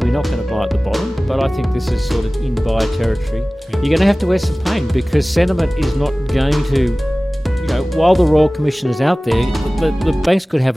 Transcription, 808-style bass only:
0.01 0.24 B1 loud
0.24 0.69 B1 loud
0.71 1.16 B1 loud
1.18 1.40 F#2 loud
1.41 1.63 B1 loud
1.64 1.86 B1 loud
1.87 2.10 F#1 loud
2.11 2.55 F#1 loud
2.57 2.93 F#1 loud
2.92 3.03 F#2 loud
3.04 3.48 F#1 loud
3.73 3.96 D2 loud
3.97 4.41 D2 loud
4.43 4.88 D2 loud
4.90 5.12 D2 loud
5.13 5.35 D2 loud
5.36 5.58 D2 loud
5.59 5.82 F#1 loud
5.83 6.27 F#1 loud
6.29 6.74 F#1 loud
6.76 7.43 F#1 loud
7.45 7.68 B1 loud
7.69 8.13 B1 loud
8.15 8.38 B1 loud
9.32 9.54 F#1 loud
9.55 9.99 F#1 loud
10.01 10.26 F#1 loud

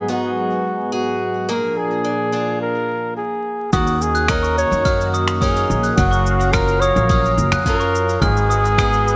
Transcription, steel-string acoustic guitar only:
0.00 1.49 G#2 medium
0.08 1.54 B3 medium
0.08 1.55 D#4 medium
0.08 0.92 G#4 medium
0.92 1.49 G#4 medium
1.49 3.68 A#3 medium
1.49 2.32 G#4 medium
2.04 2.31 D4 medium
2.32 3.17 D4 medium
2.32 3.17 F4 medium
2.32 3.18 G#4 medium
3.73 5.98 D#3 medium
4.29 5.41 C#4 medium
4.29 5.41 D#4 medium
4.29 5.42 A#4 medium
4.85 5.97 F#3 medium
5.42 6.53 C#4 medium
5.42 6.04 D#4 medium
5.42 6.54 A#4 medium
5.97 8.25 F#3 loud
6.53 7.08 C#4 medium
6.53 7.65 F4 medium
6.53 7.66 A#4 medium
7.09 7.65 C#4 medium
7.66 8.28 C#4 medium
7.66 8.28 F4 medium
7.66 8.28 A#4 medium
8.22 9.15 G#2 medium
8.78 9.15 B3 medium
8.78 9.15 D#4 medium
8.78 9.15 G#4 medium

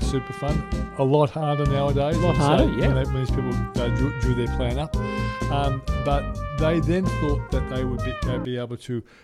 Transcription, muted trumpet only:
0.00 1.14 G4 medium
1.40 1.84 D5 medium
2.14 2.61 C5 loud
2.59 3.06 A#4 medium
3.05 3.30 G#4 medium
3.29 3.78 G4 medium
3.77 4.70 A#4 medium
4.93 5.59 C5 loud
5.64 5.74 D#5 loud
5.87 6.14 D5 loud
6.12 6.35 D#5 medium
6.34 6.81 D5 medium
7.03 7.37 C5 medium
7.38 7.48 A#4 medium
7.49 7.94 G4 medium
7.97 8.41 D#5 medium

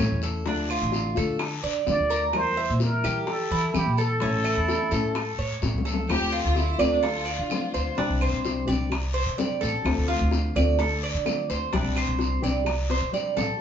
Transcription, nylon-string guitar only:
0.00 0.45 E3 soft
0.00 0.44 A3 medium
0.00 0.45 C#4 medium
0.00 0.46 E4 medium
0.45 1.15 D3 medium
0.45 1.15 A3 medium
0.45 1.15 D4 medium
0.45 1.14 F4 medium
1.15 1.39 A3 medium
1.15 1.39 D4 medium
1.15 1.38 F4 medium
1.40 muted nylon-string guitar stroke medium
1.86 2.32 D3 soft
1.86 2.33 A3 medium
1.86 2.33 D4 soft
1.86 2.33 F4 medium
2.33 3.27 E3 medium
2.33 3.04 G3 medium
2.33 3.03 E4 medium
3.04 3.27 G3 medium
3.04 3.27 E4 medium
3.27 muted nylon-string guitar stroke medium
3.74 4.20 E3 medium
3.74 4.21 G3 soft
3.74 4.21 E4 medium
4.21 4.91 E3 medium
4.21 4.91 A3 medium
4.21 4.92 C#4 medium
4.21 4.90 E4 medium
4.91 5.15 A3 medium
4.91 5.15 C#4 medium
4.91 5.14 E4 medium
5.15 muted nylon-string guitar stroke medium
5.61 6.08 E3 soft
5.61 6.08 A3 medium
5.61 6.09 C#4 soft
5.61 6.09 E4 medium
6.09 6.79 D3 medium
6.09 6.79 A3 medium
6.09 6.79 C4 medium
6.09 6.77 F4 medium
6.78 7.01 A3 medium
6.78 7.01 C4 medium
6.78 7.02 F4 medium
7.02 muted nylon-string guitar stroke medium
7.49 7.96 D3 soft
7.49 7.96 A3 soft
7.49 7.96 C4 soft
7.49 7.97 F4 medium
7.96 8.66 C3 medium
7.96 8.67 G3 medium
7.96 8.68 C4 medium
7.96 8.68 D4 medium
7.96 8.66 G4 medium
8.67 8.90 G3 medium
8.67 8.90 C4 medium
8.67 8.90 D4 medium
8.67 8.90 G4 medium
8.91 muted nylon-string guitar stroke medium
9.37 9.83 G3 medium
9.37 9.84 C4 medium
9.37 9.85 D4 medium
9.37 9.85 G4 medium
9.84 10.54 D3 medium
9.84 10.54 A3 medium
9.84 10.56 C4 medium
9.84 10.55 F4 medium
10.56 10.78 A3 medium
10.56 10.79 C4 medium
10.56 10.78 F4 medium
10.79 muted nylon-string guitar stroke medium
11.25 11.72 D3 medium
11.25 11.72 A3 medium
11.25 11.72 C4 medium
11.25 11.72 F4 medium
11.72 12.42 C3 medium
11.72 12.42 G3 medium
11.72 12.43 C4 medium
11.72 12.42 D4 medium
11.72 12.41 G4 medium
12.42 12.65 G3 medium
12.42 12.65 C4 medium
12.42 12.65 D4 medium
12.42 12.65 G4 medium
12.66 muted nylon-string guitar stroke medium
13.12 13.58 G3 medium
13.12 13.59 C4 soft
13.12 13.59 D4 soft
13.12 13.60 G4 medium

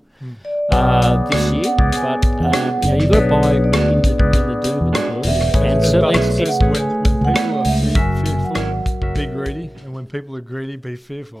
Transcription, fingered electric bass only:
0.73 1.20 B1 medium
1.33 1.56 D2 medium
1.79 1.89 C#2 medium
2.23 muted fingered electric bass stroke soft
2.40 2.50 E2 medium
2.83 3.15 F#1 medium
3.14 3.74 B1 loud
3.74 3.97 D2 medium
4.20 4.31 C#2 medium
4.64 muted fingered electric bass stroke soft
4.81 4.91 E2 medium
5.24 5.48 E1 medium
5.54 6.02 A1 medium
6.14 6.38 B1 medium
6.61 6.72 A1 medium
7.06 muted fingered electric bass stroke soft
7.21 7.32 C#2 medium
7.65 7.89 C#2 medium
7.96 8.43 F#1 medium
8.56 8.79 G#1 medium
9.02 9.13 F#1 medium
9.46 muted fingered electric bass stroke soft
9.63 9.77 A#1 medium
9.77 9.89 G#1 medium
10.07 10.30 C#2 medium

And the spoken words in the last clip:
uh, this year, but um, you know you've got to buy in the in the doom and the gloom. Yeah, as, and as certainly Buffett it's, it's said, when when people are fear, fearful, be greedy, and when people are greedy, be fearful.